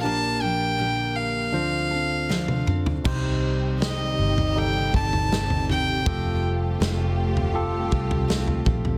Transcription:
<<
  \new Staff \with { instrumentName = "Violin" } { \time 4/4 \key c \dorian \tempo 4 = 80 a''8 g''4 f''2 r8 | r4 ees''4 g''8 a''4 g''8~ | g''8 r2. r8 | }
  \new Staff \with { instrumentName = "Tine electric piano" } { \time 4/4 \key c \dorian <d' g' bes'>2 <d' f' c''>2 | <ees' g' c''>2 <ees' g' a'>2 | <f' g' a'>2 <f' g' a'>2 | }
  \new Staff \with { instrumentName = "Tine electric piano" } { \clef bass \time 4/4 \key c \dorian <bes,, bes,>2 <d, d>2 | c4. r2 r8 | r1 | }
  \new Staff \with { instrumentName = "Steel-string acoustic guitar" } { \time 4/4 \key c \dorian <bes, d f bes d' g'>8 <f bes d' g'>8 <bes, d f bes d' g'>4 <f c' d' a'>8 <c' d' a'>8 <d f c' d' a'>8 <c' d' a'>8 | <c g c' ees' g'>4 <g c' ees' g'>4. <c' ees' g'>8 <g c' ees' g'>8 <c' ees' g'>8 | <f a c' f' g'>4 <a c' f' g'>4. <c' f' g'>8 <a c' f' g'>8 <c' f' g'>8 | }
  \new Staff \with { instrumentName = "String section" } { \time 4/4 \key c \dorian << { r1 | <ees g ees' g'>1 | <g a f' g'>1 | } \\ { r1 | c1~ | c1 | } >> }
  \new Staff \with { instrumentName = "Fingered electric bass" } { \clef bass \time 4/4 \key c \dorian r1 | c,4. g,,4 g,,4. | f,,4 f,,4. c,4 bes,,8 | }
  \new DrumStaff \with { instrumentName = "Drums" } \drummode { \time 4/4 r4 r4 r4 sn16 tommh16 toml16 tomfh16 | <cymc bd tomfh>4 sn8. tomfh16 r8 bd16 tomfh16 sn16 tomfh16 tomfh8 | <bd tomfh>4 sn8. tomfh16 r8 bd16 tomfh16 sn16 tomfh16 <bd tomfh>16 tomfh16 | }
>>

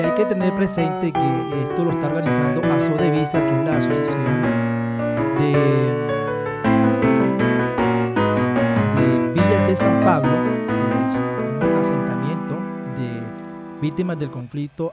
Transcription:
<<
  \new Staff \with { instrumentName = "Grand piano" } { \time 6/8 \key e \minor \tempo 4. = 54 << { dis''4 fis''8 g''4. | b'16 cis''16 d''16 e''16 fis''16 fis''16 e''4.~ | e''4. d''8. cis''16 b'16 a'16 | c''4. ais'8 b'8 cis''8 |
b'8. c''16 d''16 dis''4.~ dis''16 | <b g' b'>2. | } \\ { a'4. g'8. fis'16 e'16 d'16 | fis'4. e'4. | cis'8. d'16 e'16 fis'4.~ fis'16 | e'4. fis'4. |
e'4. dis'4. | e'2. | } >> }
  \new Staff \with { instrumentName = "Grand piano" } { \clef bass \time 6/8 \key e \minor << { b8 g8 fis8 e8 d8 e8 | r2. | r2. | c'16 b16 a16 g16 a16 b16 cis'8 dis'8 cis'8 |
r8 d'8 c'8 b16 a16 b16 c'16 b16 a16 | g2. | } \\ { r2. | b,8 e8 d8 cis8 b,16 d16 cis16 b,16 | ais,4 cis8 d4. | a,8 c8 b,8 ais,8 gis,16 b,16 ais,16 gis,16 |
b,8 g,8 a,8 b,8 a,8 b,8 | e2. | } >> }
>>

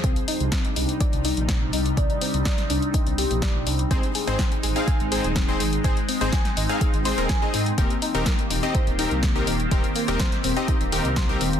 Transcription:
<<
  \new Staff \with { instrumentName = "Supersaw synth" } { \time 4/4 \key c \minor \tempo 4 = 124 r1 | r1 | <c' ees' aes' c''>16 r8 <c' ees' aes' c''>16 r8. <c' ees' aes' f''>8 r16 <c' ees' aes' c''>16 r8 <c' ees' aes' c''>16 r8 | <c' ees' aes' c''>16 r8 <c' ees' aes' c''>16 r8. <c' ees' aes' f''>8 r16 <c' ees' aes' c''>16 <c' ees' aes' bes'>16 r16 <c' ees' aes' ees''>8 r16 |
<c' ees' g' bes'>16 r8 <c' ees' g' bes'>16 r8. <c' ees' g' ees''>8 r16 <c' ees' g' bes'>16 r8 <c' ees' g' bes'>16 r8 | <c' ees' g' bes'>16 r8 <c' ees' g' bes'>16 r8. <c' ees' g' ees''>8 r16 <c' ees' g' bes'>16 r8 <c' ees' g' bes'>16 r8 | }
  \new Staff \with { instrumentName = "Synth pluck" } { \time 4/4 \key c \minor c'8 ees'8 c'8 ees'8 d''8 ees'8 c'8 ees'8 | d''8 c'8 d''8 d'8 ees'8 g'8 d''8 d'8 | c'8 aes'8 c'8 aes'8 aes''8 aes'8 c'8 aes'8 | aes''8 c'8 aes''8 ees'8 aes'8 c''8 aes''8 ees'8 |
bes8 ees'8 bes8 ees'8 c''8 ees'8 bes8 ees'8 | c''8 bes8 c''8 c'8 ees'8 g'8 c''8 c'8 | }
  \new Staff \with { instrumentName = "Ambient pad" } { \time 4/4 \key c \minor << { <c g ees'>1~ | <c g ees'>1 | <aes ees'>1~ | <aes ees'>1 |
<ees bes g'>1~ | <ees bes g'>1 | } \\ { d'1 | c'1 | c'1~ | c'1~ |
c'1~ | c'1 | } >> }
  \new Staff \with { instrumentName = "Detuned saw bass" } { \clef bass \time 4/4 \key c \minor c,16 r8 c,16 r8 c,16 r8 c,16 r16 bes,,8. c,16 r16 | c,16 r8 c,16 r8 c,16 r8 c,16 r16 bes,,8. c,16 r16 | aes,,16 r8 aes,,16 r8 aes,,16 r8 aes,,16 r16 ees,,8. aes,,16 r16 | aes,,16 r8 aes,,16 r8 aes,,16 r8 aes,,16 r16 ees,,16 r8 aes,16 r16 |
ees,,16 r8 ees,,16 r8 ees,,16 r8 ees,,16 r16 c,8. ees,,16 r16 | ees,,16 r8 ees,,16 r8 ees,,16 r8 ees,,16 r16 c,8. ees,,16 r16 | }
  \new DrumStaff \with { instrumentName = "Drums" } \drummode { \time 4/4 <hh bd>16 hh16 hho16 hh16 <hh bd sn>16 hh16 hho16 hh16 <hh bd>16 hh16 hho16 hh16 <hh bd sn>8 hho16 hh16 | <hh bd>16 hh16 hho16 hh16 <hh bd sn>16 <hh sn>16 hho16 hh16 <hh bd>16 hh16 hho16 hh16 <hh bd sn>8 hho16 hh16 | <hh bd>16 hh16 hho16 hh16 <hh bd sn>16 hh16 hho16 hh16 <hh bd>16 hh16 hho16 hh16 <hh bd sn>8 hho16 hh16 | <hh bd>16 hh16 hho16 hh16 <hh bd sn>16 <hh sn>16 hho16 hh16 <hh bd>16 hh16 hho16 hh16 <hh bd sn>8 hho16 hh16 |
<hh bd>16 hh16 hho16 hh16 <hh bd sn>16 hh16 hho16 hh16 <hh bd>16 hh16 hho16 hh16 <hh bd sn>8 hho16 hh16 | <hh bd>16 hh16 hho16 hh16 <hh bd sn>16 <hh sn>16 hho16 hh16 <hh bd>16 hh16 hho16 hh16 <hh bd sn>8 hho16 hh16 | }
>>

